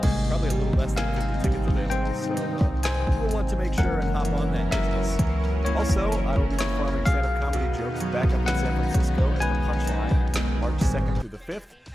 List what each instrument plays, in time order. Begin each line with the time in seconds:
Already playing: nylon-string guitar G3 C4 D#4, tine electric piano G3 D#5 G#5
0.03 808-style bass G#1, nylon-string guitar G#2, tine electric piano C3 G#3 A#3, analog synth pad D#3 C4 D#4, kick, closed hi-hat, crash
0.50 nylon-string guitar G3, closed hi-hat
0.73 808-style bass G#1, kick
0.97 nylon-string guitar A#3, tine electric piano F5 G#5, snare, closed hi-hat
1.20 nylon-string guitar C4
1.44 808-style bass G#1, nylon-string guitar G3, kick, closed hi-hat
1.68 kick
1.90 nylon-string guitar C4, tine electric piano C5 G5, closed hi-hat
2.37 nylon-string guitar D#4, closed hi-hat
2.61 808-style bass C2, kick
2.83 nylon-string guitar C4, tine electric piano C5 G#5, snare, closed hi-hat
3.07 808-style bass G#1, kick
3.31 closed hi-hat
3.78 808-style bass F#1, nylon-string guitar F#2, tine electric piano E3 G#3 A#3 A#4 F#5, analog synth pad F#3 C#4 E4 A#4, kick, closed hi-hat
4.25 nylon-string guitar E3, closed hi-hat
4.71 808-style bass F#1, nylon-string guitar A#3, tine electric piano A#4 E5, snare, closed hi-hat
5.19 808-style bass C#2, nylon-string guitar E3, kick, closed hi-hat
5.65 nylon-string guitar A#3, tine electric piano E4 C#5, closed hi-hat
5.89 808-style bass F#1, kick
6.12 nylon-string guitar C#4, closed hi-hat
6.36 808-style bass F#1, kick
6.59 nylon-string guitar A#3, tine electric piano E4 C#5, snare, closed hi-hat
7.05 808-style bass B1, nylon-string guitar B2, analog synth pad D#3 B3 D#4, tine electric piano G#4 F5, kick, closed hi-hat
7.53 nylon-string guitar B2, closed hi-hat
8.00 nylon-string guitar F#3, closed hi-hat
8.23 808-style bass B1, kick
8.46 tine electric piano D#3 G#3 C#4 B4 F#5, nylon-string guitar G#3, snare, closed hi-hat
8.94 808-style bass B1, nylon-string guitar F#3, kick, closed hi-hat
9.18 808-style bass B1, kick
9.40 nylon-string guitar G#3, tine electric piano B4 G#5, closed hi-hat
9.87 nylon-string guitar D#4, closed hi-hat
10.11 808-style bass B1, kick
10.34 nylon-string guitar G#3, snare, closed hi-hat
10.81 808-style bass G#1, nylon-string guitar G#2, tine electric piano A#2 G3 C4, analog synth pad G3 C4, kick, closed hi-hat